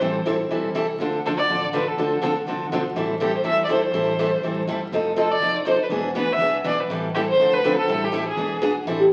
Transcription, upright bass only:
0.00 A1
0.25 A1
0.49 B1
0.73 C2
0.98 D2
1.48 A1
1.97 D2
2.21 D2
2.45 C2
2.69 B1
2.93 A1
3.43 E2
3.91 A1
4.41 A1
4.67 G1
4.91 F1
5.40 C2
5.89 E1
6.14 D2
6.38 C2
6.64 B1
6.88 A1
7.37 D2
7.88 A1
8.36 E1
8.85 A1

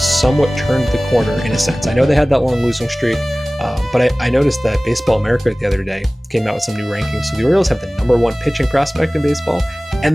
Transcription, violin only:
Already playing: E5
0.26 D5
2.49 E5
2.82 D5
3.79 B4
4.10 C5
6.37 F5
6.70 E5
7.65 D5
7.99 E5
8.96 E5
9.92 G5

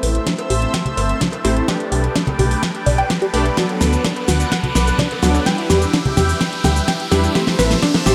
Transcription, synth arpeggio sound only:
0.03 B4
0.27 D4
0.50 G4
0.74 G5
0.97 C5
1.21 D4
1.45 G4
1.68 G5
1.92 G4
2.15 D4
2.39 G4
2.63 G5
2.86 D5
2.98 G5
3.10 B4
3.22 G4
3.34 B4
3.57 F#4
3.81 B4
4.04 D4
4.28 F#4
4.52 F#5
4.75 B4
4.99 D4
5.23 F#4
5.46 G5
5.70 G4
5.94 D4
6.17 G4
6.41 G5
6.64 G4
6.88 G5
7.12 G4
7.35 G4
7.59 B4
7.82 D4
8.06 G4

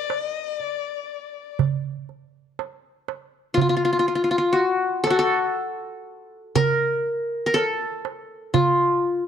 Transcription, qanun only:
3.54 F4
3.61 F4
3.69 F4
3.77 F4
3.85 F4
3.93 F4
3.99 F4
4.08 F4
4.15 F4
4.24 F4
4.31 F4
4.38 F4
4.53 F#4
5.04 A4
5.10 F#4
5.19 A4
6.55 A#4
7.46 A#4
7.54 A4
8.54 F4

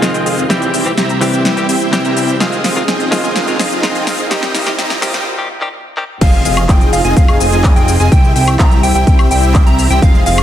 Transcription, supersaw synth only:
Already playing: C4 F4 G#4 D#5 F5
0.14 C4 F4 G#4 D#5 G5
0.26 C4 F4 G#4 D#5 F5
0.50 C4 E4 G4 E5 G5
0.74 C4 E4 G4 E5 G5
0.97 C4 E4 G4 E5 A#5
1.21 C4 E4 G4 E5 G5
1.33 C4 E4 G4 E5 G5
1.45 C4 E4 G4 E5 G5
1.69 C4 E4 G4 E5 G5
2.05 C4 E4 G4 E5 A#5
2.17 C4 E4 G4 E5 G5
2.40 C4 F4 G#4 D#5 F5
2.64 C4 F4 G#4 D#5 F5
2.88 C4 F4 G#4 D#5 G5
3.12 C4 F4 G#4 D#5 F5
3.24 C4 F4 G#4 D#5 G#5
3.36 C4 F4 G#4 D#5 F5
3.59 C4 F4 G#4 D#5 F5
3.95 C4 F4 G#4 D#5 G5
4.07 C4 F4 G#4 D#5 F5
4.31 C4 D#4 G4 D#5 G5
4.55 C4 D#4 G4 D#5 F5
4.78 C4 D#4 G4 D#5 A#5
5.02 C4 D#4 G4 D#5 F5
5.14 C4 D#4 G4 D#5 G5
6.21 C4 F4 G#4 D#5 F5
6.45 C4 F4 G#4 D#5 F5
6.69 C4 F4 G#4 D#5 G5
6.93 C4 F4 G#4 D#5 F5
7.05 C4 F4 G#4 D#5 G#5
7.17 F4 G#4 F5
7.40 C4 F4 G#4 D#5 G#5
7.76 C4 F4 G#4 D#5 G5
8.00 C4 F4 G#4 D#5 G#5
8.12 E4 G4 E5 G5
8.36 C4 E4 G4 E5 G5
8.60 C4 E4 G4 E5 A#5
8.83 C4 E4 G4 E5 G5
8.95 C4 E4 G4 E5 G5
9.07 C4 E4 G4 E5 G5
9.31 C4 E4 G4 E5 G5
9.67 C4 E4 G4 E5 A#5
9.90 C4 E4 G4 E5 G5
10.02 C4 F4 G#4 D#5 F5
10.26 C4 F4 G#4 D#5 F5

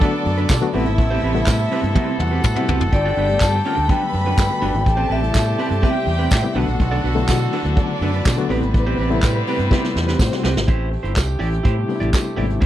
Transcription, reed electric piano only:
Already playing: B3 F#4 A4
0.00 D3 F#3 A3 B3 F#4
0.61 D3 F#3 A3 B3 F#4
0.73 C3 G3 A3 B3 E4
1.34 C3 G3 A3 B3 E4
1.94 C3 G3 A3 B3 E4
2.55 C3 G3 A3 B3 E4
3.28 D3 G3 A3 B3 G4
3.89 D3 F#3 G3 A3 B3
4.49 D3 G3 A3 B3 F#4
5.22 C3 G3 A3 B3 E4
5.81 C3 G3 A3 B3 G4
6.42 C3 G3 A3 B3 E4
6.55 D3 F#3 A3 B3 F#4
7.15 D3 F#3 A3 B3 E4
7.23 F#4
7.75 C#3 F#3 A3 B3 F#4
7.81 D3
8.37 D3 F#3 A3 B3 F#4
8.49 C3 G3 A3 B3 E4
9.09 C3 G3 A3 B3 E4
9.70 C3 G3 A3 B3 E4
10.31 C3 G3 A3 C4 F#4
11.77 C3 G3 A3 B3 E4
11.88 C3 G3 A3 B3 D4
11.96 E4
12.37 C3 G3 A3 B3 E4

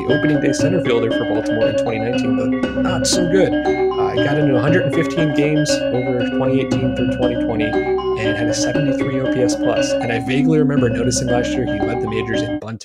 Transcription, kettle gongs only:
Already playing: C2
0.09 C#4
0.60 C#4
1.10 C#4
1.62 C3
2.13 C#4
2.63 C4
2.68 C2
3.14 C#4
4.16 C#4
4.67 C#4
5.19 C#4
5.69 C3
6.21 C#4
6.71 C4
6.76 C2
7.22 C#4
8.24 C#4
8.74 C#4
9.25 C#4
9.76 C3
10.27 C#4
10.77 C4
10.82 C2
11.28 C#4
12.35 C#4

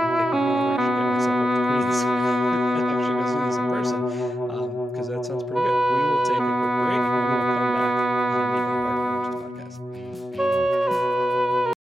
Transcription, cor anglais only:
Already playing: E4
0.33 C#4
0.78 B3
5.56 B4
6.39 B3
10.39 C#5
10.88 B4
11.66 A#4

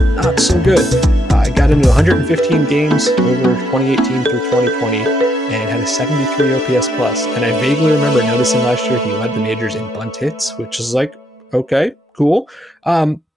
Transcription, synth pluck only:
Already playing: A3 B3 C#4 E4
0.37 A3 B3 C#4 E4
0.76 A3 B3 C#4 E4
1.03 G3 B3 D4 E4
1.30 G3 B3 D4 E4
2.10 A3 B3 C#4 E4
2.52 A3 B3 C#4 E4
2.91 A3 B3 C#4 E4
3.17 F#3 B3 C#4 F#4
3.44 F#3 B3 C#4 F#4
3.98 A3 B3 C#4 E4

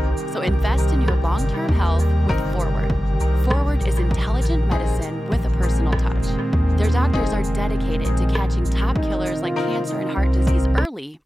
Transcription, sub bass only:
Already playing: C2
0.47 C2
1.39 G1
1.68 D#2
2.29 G1
3.20 C2
3.81 A#1
5.32 A#1
6.23 F1
6.53 D#2
7.13 F1
8.05 A#1
8.65 A#1
10.17 C2

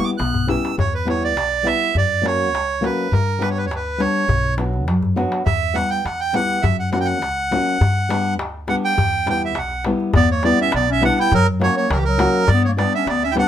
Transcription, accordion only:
0.04 D6
0.18 F#6
0.49 E6
0.79 C#5
0.94 B4
1.09 C#5
1.24 D5
1.67 E5
1.98 D5
2.26 C#5
2.85 B4
3.12 A#4
3.41 B4
3.51 C#5
3.58 B4
3.66 C#5
3.76 B4
4.00 C#5
5.46 E5
5.74 F#5
5.90 G5
6.05 F#5
6.20 G5
6.35 F#5
6.62 E5
6.79 F#5
6.91 F#5
7.00 G5
7.05 F#5
8.69 F#5
8.85 G5
9.30 G5
9.45 E5
9.58 F#5
10.16 D5
10.31 C#5
10.44 D5
10.61 E5
10.76 D5
10.92 E5
11.05 F#5
11.20 G5
11.34 A#4
11.63 C#5
11.77 C#5
11.91 A#4
11.96 G4
12.04 A#4
12.48 D5
12.65 C#5
12.78 D5
12.95 E5
13.08 D5
13.23 E5
13.31 G5
13.39 F#5

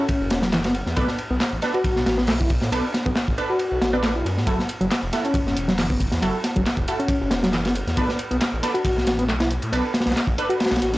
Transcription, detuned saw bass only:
0.22 F#1
0.31 E1
0.53 F#1
0.87 E2
0.97 B1
1.30 B1
1.53 A1
1.84 B1
1.97 B1
2.07 A1
2.29 B1
2.63 A2
2.72 B1
3.06 B1
3.28 A1
3.72 B1
3.82 A1
4.15 B1
4.25 F#2
4.37 A2
4.47 F#1
4.81 F#1
5.03 E1
5.34 F#1
5.47 F#1
5.57 E1
5.79 F#1
6.13 E2
6.23 F#1
6.57 F#1
6.77 E1
7.22 F#1
7.32 E1
7.53 F#1
7.87 E2
7.97 B1
8.31 B1
8.53 A1
8.85 B1
8.97 B1
9.07 A1
9.29 B1
9.63 A2
9.73 B1
10.07 B1
10.27 A1
10.72 B1
10.82 A1

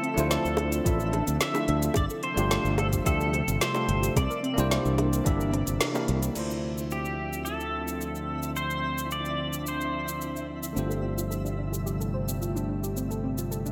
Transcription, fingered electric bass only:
0.17 D2
0.45 D2
0.86 A1
1.28 D2
1.69 D2
1.96 G1
2.37 G1
2.65 G1
3.06 D2
3.48 G1
3.89 G1
4.16 C2
4.58 C2
4.86 C2
5.27 G1
5.68 G1
6.09 C2
6.36 D2
10.77 G1

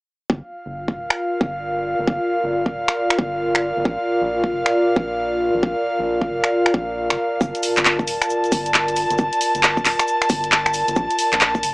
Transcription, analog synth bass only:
0.30 G1
0.66 G1
0.96 D1
1.41 G1
1.99 G1
2.08 G1
2.44 G1
2.74 D1
3.19 G1
3.77 G1
3.85 A#1
4.22 A#1
4.52 F1
4.96 A#1
5.55 A#1
5.63 A#1
5.99 A#1
6.30 F1
6.74 A#1
7.11 F1
7.41 G1
7.77 G1
8.08 D1
8.52 G1
9.11 G1
9.19 G1
9.55 G1
9.85 D1
10.30 G1
10.88 G1
10.96 A#1
11.33 A#1
11.63 F1

